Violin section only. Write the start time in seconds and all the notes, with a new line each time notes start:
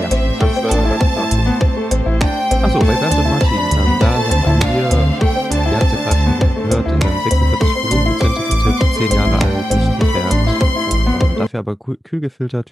Already playing: E5
0.41 G5
0.71 A5
2.22 G5
2.83 A5
3.43 B5
4.02 A5
4.62 F5
5.21 G5
5.53 A5
7.04 B5
7.62 C6
8.22 D6
8.81 C6
9.41 G5
10.01 B5
10.32 C6